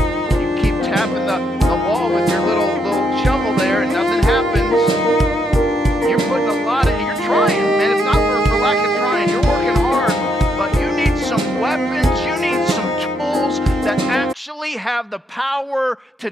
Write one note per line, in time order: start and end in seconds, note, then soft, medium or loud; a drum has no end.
0.00 4.19 F2 medium
0.00 4.19 D#3 medium
0.00 4.19 F3 medium
0.00 4.19 G#3 medium
0.00 0.30 D#4 soft
0.00 0.36 D#4 medium
0.00 0.27 F4 soft
0.00 0.30 C5 medium
0.00 1.59 G5 medium
0.28 0.80 F4 medium
0.28 0.79 G#4 medium
0.28 0.78 C5 medium
0.28 kick medium
0.28 shaker medium
0.35 0.85 D4 medium
0.64 kick medium
0.64 shaker soft
0.79 1.14 D#4 soft
0.79 1.13 F4 soft
0.79 1.10 C5 medium
0.83 0.98 C4 medium
0.95 1.66 C4 medium
0.95 snare loud
0.95 shaker medium
1.12 1.60 D#4 soft
1.12 1.61 F4 soft
1.12 1.61 C5 medium
1.28 snare soft
1.28 shaker soft
1.60 2.11 D#4 medium
1.60 6.79 F4 loud
1.60 2.09 F4 medium
1.60 2.10 G#4 medium
1.60 2.08 C5 medium
1.60 kick loud
1.60 shaker medium
1.65 1.96 D#4 medium
1.95 2.31 F4 medium
1.95 shaker medium
2.10 2.44 D#4 medium
2.10 2.42 F4 medium
2.10 2.44 G#4 medium
2.10 2.42 C5 medium
2.27 2.80 D#4 loud
2.27 snare loud
2.27 shaker medium
2.43 2.91 D#4 soft
2.43 2.92 F4 medium
2.43 2.92 C5 medium
2.60 shaker soft
2.78 3.93 C4 loud
2.91 3.41 D#4 medium
2.91 3.41 F4 medium
2.91 3.41 G#4 medium
2.91 3.39 C5 medium
2.91 shaker medium
3.25 kick medium
3.25 shaker medium
3.40 3.74 D#4 soft
3.40 3.73 F4 medium
3.40 3.71 C5 medium
3.57 snare loud
3.57 shaker medium
3.73 4.23 D#4 soft
3.73 4.23 F4 soft
3.73 4.22 C5 medium
3.90 4.24 F4 loud
3.90 shaker soft
4.07 shaker soft
4.22 6.81 G2 medium
4.22 14.33 D#3 medium
4.22 9.39 A#3 medium
4.22 4.71 D#4 medium
4.22 4.75 F4 medium
4.22 4.71 F4 medium
4.22 4.71 G4 medium
4.22 6.81 A#4 medium
4.22 4.70 A#4 medium
4.22 kick loud
4.22 shaker medium
4.56 kick medium
4.56 shaker medium
4.71 5.05 D#4 medium
4.71 5.56 D#4 loud
4.71 5.04 F4 medium
4.71 5.05 G4 medium
4.71 5.03 A#4 medium
4.87 snare loud
4.87 shaker medium
5.05 5.54 D#4 soft
5.05 5.53 F4 medium
5.05 5.53 A#4 medium
5.20 kick medium
5.20 shaker soft
5.52 6.07 D4 loud
5.52 6.03 F4 medium
5.52 6.01 G4 medium
5.52 6.00 A#4 medium
5.52 kick loud
5.52 shaker medium
5.85 kick loud
5.85 shaker medium
6.01 6.21 C4 medium
6.01 6.36 D#4 soft
6.01 6.36 F4 medium
6.01 6.33 A#4 medium
6.01 shaker medium
6.18 6.77 D4 loud
6.18 snare loud
6.18 shaker medium
6.35 6.84 F4 soft
6.35 6.82 A#4 soft
6.50 snare soft
6.50 shaker soft
6.78 6.86 F4 medium
6.83 9.41 G#2 medium
6.83 9.41 G#3 medium
6.83 7.20 D#4 loud
6.83 7.32 D#4 medium
6.83 7.31 G#4 medium
6.83 7.32 A#4 medium
6.83 9.41 D#5 medium
6.83 7.30 D#5 medium
6.83 kick loud
6.83 shaker medium
7.16 7.52 F4 loud
7.16 shaker medium
7.31 7.65 D#4 medium
7.31 7.65 G#4 medium
7.31 7.66 A#4 medium
7.31 7.63 D#5 medium
7.47 8.01 G4 loud
7.47 snare loud
7.47 shaker medium
7.64 8.13 D#4 soft
7.64 8.13 D#5 medium
7.80 shaker soft
7.97 9.14 G#4 loud
7.97 shaker medium
8.13 8.63 D#4 medium
8.13 8.63 G#4 medium
8.13 8.62 A#4 medium
8.13 8.61 D#5 medium
8.13 kick medium
8.13 shaker medium
8.45 kick loud
8.45 shaker medium
8.62 8.96 D#4 soft
8.62 8.96 G#4 soft
8.62 8.94 D#5 medium
8.95 9.44 D#4 soft
8.95 9.42 G#4 soft
8.95 9.44 D#5 soft
9.12 9.44 F4 loud
9.26 snare loud
9.43 14.33 F2 medium
9.43 14.33 G#3 medium
9.43 9.92 D#4 medium
9.43 9.95 F4 medium
9.43 9.91 F4 medium
9.43 9.92 G#4 medium
9.43 14.33 F5 medium
9.43 14.33 G5 medium
9.43 kick loud
9.43 crash medium
9.47 9.90 C5 medium
9.76 kick medium
9.76 shaker medium
9.91 10.78 D#4 loud
9.91 10.25 D#4 medium
9.91 10.25 F4 medium
9.91 10.25 G#4 medium
9.91 10.23 C5 medium
9.91 shaker medium
10.08 snare loud
10.08 shaker medium
10.24 10.74 D#4 soft
10.24 10.71 F4 medium
10.24 10.73 C5 medium
10.41 kick medium
10.41 shaker soft
10.72 11.22 F4 medium
10.72 11.21 G#4 medium
10.72 11.21 C5 medium
10.72 kick medium
10.72 shaker medium
10.76 11.25 D4 loud
11.05 kick medium
11.05 shaker soft
11.22 11.39 C4 medium
11.22 11.56 D#4 soft
11.22 11.55 F4 medium
11.22 11.54 C5 medium
11.22 shaker medium
11.37 12.06 C4 loud
11.37 snare loud
11.37 shaker medium
11.55 12.03 D#4 soft
11.55 12.04 F4 soft
11.55 12.04 C5 medium
11.70 shaker soft
12.03 12.51 D#4 medium
12.03 12.37 D#4 medium
12.03 12.51 F4 medium
12.03 12.52 G#4 medium
12.03 12.50 C5 medium
12.03 kick loud
12.03 shaker medium
12.36 12.72 F4 medium
12.36 shaker medium
12.51 12.85 D#4 medium
12.51 12.84 F4 medium
12.51 12.85 G#4 medium
12.51 12.82 C5 medium
12.51 shaker medium
12.68 13.17 D#4 loud
12.68 snare loud
12.68 shaker medium
12.84 13.33 D#4 soft
12.84 13.34 F4 soft
12.84 13.33 C5 medium
13.01 shaker soft
13.18 14.33 C4 medium
13.32 13.83 D#4 medium
13.32 13.83 F4 medium
13.32 13.82 G#4 medium
13.32 13.81 C5 medium
13.32 shaker medium
13.66 kick loud
13.66 shaker medium
13.82 14.16 D#4 soft
13.82 14.15 F4 soft
13.82 14.13 C5 medium
13.82 shaker medium
13.98 snare loud
13.98 shaker medium
14.14 14.33 D#4 soft
14.14 14.33 F4 soft
14.14 14.33 C5 medium
14.30 shaker soft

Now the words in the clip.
You keep tapping the, the wall with your little, little shovel there, and nothing happens. You're putting a lot of, you're trying, man. It's not for, for lack of trying. You're working hard, but you need some weapons, you need some tools that actually have the power to